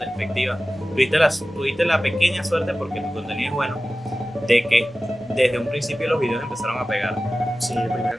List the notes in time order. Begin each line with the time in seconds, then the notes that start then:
Already playing: E3 G3
0.06 F#5
0.15 G2
0.22 E5
0.30 E5
0.36 E5
0.52 E5
0.60 E5
0.68 E5
0.75 E3
0.81 B4
0.91 B4
0.96 B4
1.11 B4
1.19 B4
1.24 B4
1.41 B4
1.48 B4
1.56 B4
1.70 B4
1.78 B4
1.85 B4
1.92 G2
1.99 C5
2.07 C5
2.13 C5
2.30 D5
2.37 D5
2.45 D5
2.54 D3
2.61 E5
2.68 E5
2.74 E5
2.91 F#5
2.97 F#5
3.03 F#5
3.16 G5
3.25 G5
3.31 G5
3.45 A5
3.51 A5
3.59 A5
3.67 B2
3.75 G5
3.84 G5
3.90 G5
4.06 G5
4.12 G5
4.20 G5
4.28 B3
4.35 D5
4.42 D5
4.49 D5
4.65 D5
4.72 D5
4.81 D5
4.95 E5
5.02 E5
5.09 E5
5.21 E5
5.30 E5
5.36 E5
5.42 B2
5.53 D5
5.58 D5
5.66 D5
5.83 D5
5.92 D5
6.00 D5
6.07 B3
6.14 B5
6.22 B5
6.29 B5
6.42 B5
6.50 B5
6.60 B5
6.75 G5
6.81 G5
6.89 G5
7.03 G5
7.11 G5
7.17 G5
7.24 B2
7.32 F#5
7.40 F#5
7.46 F#5
7.62 F#5
7.70 F#5
7.76 F#5
7.85 F#3
7.90 F#5
7.99 F#5
8.04 F#5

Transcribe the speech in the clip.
despectiva, tuviste la, tuviste la pequeña suerte porque tu contenido es bueno, de que desde un principio los videos empezaron a pegar. Sí, el primero